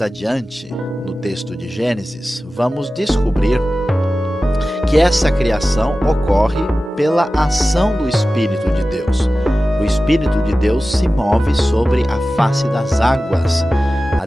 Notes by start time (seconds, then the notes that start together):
Already playing: B2 A3 C#4 D#4 G#4 D#5
0.70 B2 A3 C#4 D#4 A#4
0.79 B4
2.57 B4
2.72 D#5
2.84 C#5
2.98 A4
3.09 F#1 F#3 D#4 G#4 A4
3.36 F#1 B4
3.51 F#3 D#4 G#4 A4
3.89 F#2 F#3 D#4 G#4 A4 C#5
4.42 F#1 F#3 D#4 G#4 B4 D#5
4.83 A1
4.95 A1 B4
5.10 F#3 D#4 G#4 A4
5.22 F#1 F#3 D#4 G#4 B4 C#5
5.63 F#1 F#3 D#4 G#4 B4
6.02 F#1 F#3 D#4 G#4 A4
6.28 A1
6.55 F#3 D#4 G#4 A4
6.69 A1
7.08 D#5
7.22 F#3 D#4 G#4 B4
7.34 G#1 G#3 D#4 F#4 B4 F#5
7.60 G#1
7.75 G#3 D#4 F#4 B4 D#5
8.14 G#2 G#3 D#4 F#4 G#4 C#5
8.67 G#1 G#3 D#4 F#4 A#4
8.75 B4
8.82 B4
9.08 B1
9.20 B1 B4
9.35 G#3 D#4 F#4 C#5
9.46 G#1 G#3 D#4 F#4 B4 D#5
9.88 G#1 G#3 D#4 F#4 G#4
10.26 G#1 G#3 D#4 F#4 B4
10.53 B1
10.80 C#5
10.94 B1 D#5
11.06 G#1
11.21 B4
11.32 C#2 C#3 C#4 E4 A#4
11.40 B4
11.47 C#2
11.59 C#2 G#4
11.85 C#2 B4
12.00 C#3 C#4 E4 C#5
12.38 C#3 C#4 E4 A4 C#5
12.46 B4
12.92 C#2 C#3 C#4 D#4 B4 E5
12.99 E4
13.33 E2
13.45 E2 E5
13.59 C#3 C#4 E4 B4
13.71 C#2 C#3 C#4 E4 C#5 G#5
14.12 C#2 C#3 C#4 E4 B4